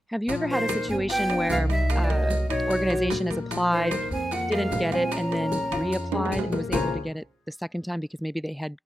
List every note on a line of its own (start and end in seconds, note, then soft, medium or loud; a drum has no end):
0.28 0.85 A#1 medium
0.28 0.62 F3 medium
0.28 0.62 F4 medium
0.28 high bongo medium
0.28 high conga soft
0.28 high timbale medium
0.28 maracas medium
0.49 0.87 D#3 medium
0.49 0.87 C5 medium
0.49 high conga soft
0.68 1.02 A#3 medium
0.68 1.02 A#4 medium
0.68 high bongo medium
0.68 high conga medium
0.68 high timbale medium
0.68 low timbale medium
0.68 claves medium
0.68 maracas medium
0.88 1.45 G1 medium
0.88 0.99 C4 medium
0.88 0.96 G#5 medium
0.88 high bongo soft
0.88 high conga soft
0.88 maracas soft
1.09 1.48 B3 medium
1.09 1.26 F4 medium
1.09 1.26 F5 medium
1.09 1.48 G5 loud
1.09 high bongo medium
1.09 high conga soft
1.09 high timbale medium
1.09 maracas medium
1.29 1.62 D4 medium
1.29 1.62 D5 medium
1.29 high bongo soft
1.29 high conga soft
1.29 high timbale medium
1.29 claves medium
1.49 2.44 C2 medium
1.49 1.59 B3 medium
1.49 1.57 F5 medium
1.49 high bongo soft
1.49 low bongo medium
1.49 high conga medium
1.49 low timbale medium
1.49 maracas medium
1.69 1.92 G3 medium
1.69 2.02 D#4 medium
1.69 2.02 D#5 medium
1.69 1.93 E5 medium
1.69 high bongo soft
1.69 high conga medium
1.69 high timbale medium
1.69 maracas soft
1.90 2.04 A#3 medium
1.90 2.06 F5 medium
1.90 high bongo medium
1.90 high conga soft
1.90 high timbale medium
1.90 claves medium
1.90 maracas medium
2.02 2.11 F3 medium
2.02 2.12 D5 medium
2.10 2.49 F#3 medium
2.10 2.43 A#3 medium
2.10 2.43 A#4 medium
2.10 2.49 D#5 medium
2.10 high conga soft
2.10 high timbale medium
2.30 high bongo medium
2.30 high conga medium
2.30 low timbale medium
2.30 maracas medium
2.49 3.07 B1 medium
2.49 3.07 F#3 medium
2.49 2.83 D#4 medium
2.49 3.07 C#5 medium
2.49 2.83 D#5 medium
2.49 high bongo soft
2.49 high conga soft
2.49 high timbale medium
2.49 claves medium
2.49 maracas soft
2.70 high bongo medium
2.70 high conga soft
2.70 maracas medium
2.90 3.24 F#3 medium
2.90 3.24 F#4 medium
2.90 high bongo soft
2.90 high conga soft
2.90 high timbale medium
3.10 4.05 A#1 medium
3.10 high bongo soft
3.10 low bongo medium
3.10 high conga medium
3.10 high timbale medium
3.10 low timbale medium
3.10 claves medium
3.10 maracas medium
3.31 3.48 A#3 medium
3.31 3.48 A#4 medium
3.31 high bongo soft
3.31 high conga medium
3.31 high timbale medium
3.31 maracas soft
3.51 3.84 F3 medium
3.51 3.84 F4 medium
3.51 high bongo medium
3.51 high conga soft
3.51 high timbale medium
3.51 maracas medium
3.71 4.10 D#3 medium
3.71 4.09 C5 medium
3.71 high conga soft
3.91 4.25 A#3 medium
3.91 4.25 A#4 medium
3.91 high bongo medium
3.91 high conga medium
3.91 high timbale medium
3.91 low timbale medium
3.91 claves medium
3.91 maracas medium
4.11 4.67 F2 medium
4.11 4.33 C4 medium
4.11 4.34 G#5 medium
4.11 high bongo soft
4.11 high conga soft
4.11 maracas soft
4.31 4.50 A#3 medium
4.31 4.48 F4 medium
4.31 4.48 F5 medium
4.31 4.52 F#5 medium
4.31 high bongo medium
4.31 high conga soft
4.31 high timbale medium
4.31 maracas medium
4.51 4.92 G#3 medium
4.51 4.85 A#3 medium
4.51 4.85 A#4 medium
4.51 4.95 F5 medium
4.51 high bongo soft
4.51 high conga soft
4.51 high timbale medium
4.51 claves medium
4.71 5.66 A#1 medium
4.71 high bongo soft
4.71 low bongo medium
4.71 high conga medium
4.71 low timbale medium
4.71 maracas medium
4.91 5.13 C4 medium
4.91 5.25 F4 medium
4.91 5.25 F5 medium
4.91 5.14 G#5 medium
4.91 high bongo soft
4.91 high conga medium
4.91 high timbale medium
4.91 maracas soft
5.12 6.32 C#4 medium
5.12 6.33 A#5 medium
5.12 high bongo medium
5.12 high conga soft
5.12 high timbale medium
5.12 claves medium
5.12 maracas medium
5.32 5.65 A#3 medium
5.32 5.65 A#4 medium
5.32 high conga soft
5.32 high timbale medium
5.52 high bongo medium
5.52 high conga medium
5.52 low timbale medium
5.52 maracas medium
5.72 6.29 F2 medium
5.72 6.05 F4 medium
5.72 6.05 F5 medium
5.72 high bongo soft
5.72 high conga soft
5.72 high timbale medium
5.72 claves medium
5.72 maracas soft
5.92 high bongo medium
5.92 high conga soft
5.92 maracas medium
6.12 6.45 G#3 medium
6.12 6.45 G#4 medium
6.12 high bongo soft
6.12 high conga soft
6.12 high timbale medium
6.25 low timbale medium
6.32 6.68 A#1 medium
6.32 high bongo soft
6.32 low bongo medium
6.32 high conga medium
6.32 claves medium
6.32 maracas medium
6.39 low timbale medium
6.52 6.69 A#3 medium
6.52 6.69 A#4 medium
6.52 high bongo medium
6.52 high conga medium
6.52 low timbale medium
6.52 maracas soft
6.72 6.91 A#1 medium
6.72 6.91 C#3 medium
6.72 6.91 A#3 medium
6.72 6.91 F4 medium
6.72 6.91 G#4 medium
6.72 6.91 A#4 medium
6.72 6.92 C5 medium
6.72 6.92 C#5 medium
6.72 6.91 A#5 medium
6.72 low bongo medium
6.72 low conga medium
6.72 low timbale medium
6.72 claves medium
6.72 maracas medium